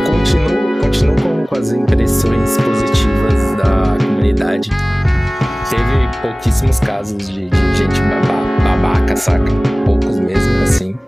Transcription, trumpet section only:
0, 0, Header, 1, 2, 480
1, 0, Start_track
1, 0, Key_signature, 3, "minor"
1, 0, Tempo, 705882
1, 1278, Time_signature, 4, 2, 24, 8
1, 7333, End_track
2, 0, Start_track
2, 0, Title_t, "Trumpet section"
2, 0, Program_c, 0, 61
2, 0, Note_on_c, 0, 66, 88
2, 0, Note_on_c, 0, 68, 91
2, 0, Note_on_c, 0, 71, 110
2, 1013, Note_off_c, 0, 66, 0
2, 1013, Note_off_c, 0, 68, 0
2, 1013, Note_off_c, 0, 71, 0
2, 1267, Note_on_c, 0, 61, 99
2, 1267, Note_on_c, 0, 69, 93
2, 1267, Note_on_c, 0, 73, 102
2, 2925, Note_off_c, 0, 61, 0
2, 2925, Note_off_c, 0, 69, 0
2, 2925, Note_off_c, 0, 73, 0
2, 3192, Note_on_c, 0, 57, 102
2, 3192, Note_on_c, 0, 61, 94
2, 3192, Note_on_c, 0, 66, 98
2, 4848, Note_off_c, 0, 57, 0
2, 4848, Note_off_c, 0, 61, 0
2, 4848, Note_off_c, 0, 66, 0
2, 5116, Note_on_c, 0, 61, 93
2, 5116, Note_on_c, 0, 66, 94
2, 5117, Note_on_c, 0, 57, 107
2, 6770, Note_off_c, 0, 57, 0
2, 6770, Note_off_c, 0, 61, 0
2, 6770, Note_off_c, 0, 66, 0
2, 7043, Note_on_c, 0, 66, 90
2, 7043, Note_on_c, 0, 68, 94
2, 7043, Note_on_c, 0, 71, 112
2, 7333, Note_off_c, 0, 66, 0
2, 7333, Note_off_c, 0, 68, 0
2, 7333, Note_off_c, 0, 71, 0
2, 7333, End_track
0, 0, End_of_file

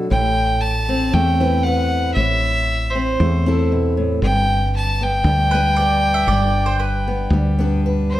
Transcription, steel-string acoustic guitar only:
0, 0, Header, 1, 2, 480
1, 0, Start_track
1, 0, Key_signature, 1, "major"
1, 0, Tempo, 515021
1, 103, Time_signature, 4, 2, 24, 8
1, 7637, End_track
2, 0, Start_track
2, 0, Title_t, "Steel-string acoustic guitar"
2, 0, Program_c, 0, 25
2, 0, Note_on_c, 0, 69, 69
2, 95, Note_on_c, 0, 45, 76
2, 826, Note_on_c, 0, 60, 64
2, 1063, Note_on_c, 0, 57, 69
2, 1295, Note_off_c, 0, 60, 0
2, 1305, Note_on_c, 0, 60, 64
2, 1309, Note_on_c, 0, 64, 68
2, 1312, Note_off_c, 0, 69, 0
2, 1315, Note_on_c, 0, 71, 72
2, 1548, Note_off_c, 0, 71, 0
2, 1552, Note_on_c, 0, 71, 76
2, 1988, Note_off_c, 0, 45, 0
2, 1993, Note_off_c, 0, 57, 0
2, 1994, Note_off_c, 0, 60, 0
2, 1995, Note_off_c, 0, 64, 0
2, 2024, Note_on_c, 0, 45, 80
2, 2052, Note_off_c, 0, 71, 0
2, 2752, Note_on_c, 0, 60, 60
2, 2986, Note_on_c, 0, 57, 66
2, 3216, Note_off_c, 0, 60, 0
2, 3227, Note_on_c, 0, 60, 70
2, 3235, Note_on_c, 0, 64, 66
2, 3244, Note_on_c, 0, 69, 68
2, 3461, Note_off_c, 0, 45, 0
2, 3465, Note_on_c, 0, 47, 72
2, 3698, Note_off_c, 0, 47, 0
2, 3702, Note_on_c, 0, 45, 75
2, 3913, Note_off_c, 0, 57, 0
2, 3914, Note_off_c, 0, 60, 0
2, 3918, Note_off_c, 0, 64, 0
2, 3923, Note_off_c, 0, 69, 0
2, 3941, Note_off_c, 0, 45, 0
2, 3944, Note_on_c, 0, 43, 80
2, 4671, Note_on_c, 0, 59, 65
2, 4907, Note_on_c, 0, 55, 70
2, 5144, Note_off_c, 0, 59, 0
2, 5161, Note_on_c, 0, 59, 63
2, 5165, Note_on_c, 0, 62, 64
2, 5170, Note_on_c, 0, 71, 73
2, 5391, Note_off_c, 0, 71, 0
2, 5402, Note_on_c, 0, 71, 75
2, 5841, Note_off_c, 0, 59, 0
2, 5842, Note_off_c, 0, 71, 0
2, 5861, Note_off_c, 0, 43, 0
2, 5871, Note_on_c, 0, 43, 76
2, 6594, Note_on_c, 0, 59, 61
2, 6828, Note_off_c, 0, 55, 0
2, 6832, Note_on_c, 0, 55, 70
2, 7059, Note_off_c, 0, 59, 0
2, 7070, Note_on_c, 0, 59, 68
2, 7073, Note_off_c, 0, 62, 0
2, 7086, Note_on_c, 0, 62, 67
2, 7090, Note_on_c, 0, 71, 70
2, 7312, Note_off_c, 0, 71, 0
2, 7323, Note_on_c, 0, 71, 71
2, 7637, Note_off_c, 0, 43, 0
2, 7637, Note_off_c, 0, 55, 0
2, 7637, Note_off_c, 0, 59, 0
2, 7637, Note_off_c, 0, 62, 0
2, 7637, Note_off_c, 0, 71, 0
2, 7637, End_track
0, 0, End_of_file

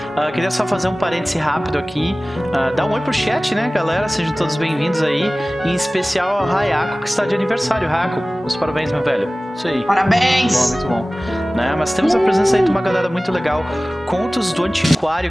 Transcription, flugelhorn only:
0, 0, Header, 1, 2, 480
1, 0, Start_track
1, 0, Tempo, 809717
1, 199, Time_signature, 6, 3, 24, 8
1, 8862, End_track
2, 0, Start_track
2, 0, Title_t, "Flugelhorn"
2, 0, Program_c, 0, 56
2, 0, Note_on_c, 0, 68, 64
2, 153, Note_off_c, 0, 68, 0
2, 157, Note_on_c, 0, 68, 56
2, 198, Note_on_c, 0, 66, 72
2, 206, Note_off_c, 0, 68, 0
2, 762, Note_off_c, 0, 66, 0
2, 918, Note_on_c, 0, 66, 70
2, 1143, Note_off_c, 0, 66, 0
2, 1174, Note_on_c, 0, 68, 70
2, 1399, Note_on_c, 0, 71, 78
2, 1408, Note_off_c, 0, 68, 0
2, 1633, Note_on_c, 0, 69, 81
2, 1642, Note_off_c, 0, 71, 0
2, 1881, Note_on_c, 0, 66, 72
2, 1890, Note_off_c, 0, 69, 0
2, 2113, Note_on_c, 0, 69, 80
2, 2122, Note_off_c, 0, 66, 0
2, 2833, Note_on_c, 0, 71, 72
2, 2842, Note_off_c, 0, 69, 0
2, 3074, Note_off_c, 0, 71, 0
2, 3082, Note_on_c, 0, 73, 89
2, 3596, Note_off_c, 0, 73, 0
2, 3803, Note_on_c, 0, 65, 70
2, 4024, Note_off_c, 0, 65, 0
2, 4042, Note_on_c, 0, 68, 68
2, 4279, Note_on_c, 0, 71, 65
2, 4288, Note_off_c, 0, 68, 0
2, 4530, Note_on_c, 0, 69, 73
2, 4539, Note_off_c, 0, 71, 0
2, 4765, Note_off_c, 0, 69, 0
2, 4768, Note_on_c, 0, 66, 73
2, 5002, Note_on_c, 0, 69, 71
2, 5010, Note_off_c, 0, 66, 0
2, 5245, Note_on_c, 0, 71, 73
2, 5254, Note_off_c, 0, 69, 0
2, 5489, Note_on_c, 0, 69, 70
2, 5498, Note_off_c, 0, 71, 0
2, 5723, Note_off_c, 0, 69, 0
2, 5726, Note_on_c, 0, 68, 71
2, 5976, Note_on_c, 0, 66, 76
2, 5984, Note_off_c, 0, 68, 0
2, 6530, Note_off_c, 0, 66, 0
2, 6686, Note_on_c, 0, 64, 74
2, 6906, Note_off_c, 0, 64, 0
2, 6929, Note_on_c, 0, 66, 67
2, 7160, Note_on_c, 0, 69, 69
2, 7169, Note_off_c, 0, 66, 0
2, 7406, Note_on_c, 0, 66, 76
2, 7414, Note_off_c, 0, 69, 0
2, 7641, Note_off_c, 0, 66, 0
2, 7644, Note_on_c, 0, 71, 79
2, 7739, Note_off_c, 0, 71, 0
2, 7881, Note_on_c, 0, 69, 67
2, 8103, Note_off_c, 0, 69, 0
2, 8122, Note_on_c, 0, 68, 75
2, 8343, Note_off_c, 0, 68, 0
2, 8368, Note_on_c, 0, 66, 65
2, 8615, Note_on_c, 0, 64, 61
2, 8623, Note_off_c, 0, 66, 0
2, 8862, Note_off_c, 0, 64, 0
2, 8862, End_track
0, 0, End_of_file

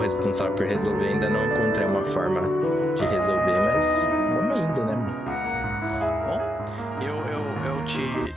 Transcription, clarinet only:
0, 0, Header, 1, 2, 480
1, 0, Start_track
1, 0, Tempo, 754717
1, 484, Time_signature, 3, 2, 24, 8
1, 3834, Tempo, 774194
1, 5220, End_track
2, 0, Start_track
2, 0, Title_t, "Clarinet"
2, 0, Program_c, 0, 71
2, 0, Note_on_c, 0, 71, 64
2, 470, Note_off_c, 0, 71, 0
2, 474, Note_on_c, 0, 69, 75
2, 1198, Note_on_c, 0, 67, 60
2, 1208, Note_off_c, 0, 69, 0
2, 1435, Note_on_c, 0, 66, 60
2, 1444, Note_off_c, 0, 67, 0
2, 1676, Note_on_c, 0, 71, 65
2, 1686, Note_off_c, 0, 66, 0
2, 1913, Note_off_c, 0, 71, 0
2, 1917, Note_on_c, 0, 75, 87
2, 3177, Note_off_c, 0, 75, 0
2, 3354, Note_on_c, 0, 78, 86
2, 3831, Note_on_c, 0, 76, 60
2, 3841, Note_off_c, 0, 78, 0
2, 4312, Note_off_c, 0, 76, 0
2, 5023, Note_on_c, 0, 67, 53
2, 5220, Note_off_c, 0, 67, 0
2, 5220, End_track
0, 0, End_of_file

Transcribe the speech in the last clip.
responsável por resolver. Ainda não encontrei uma forma de resolver, mas vamos indo, né? Bom, eu, eu, eu te,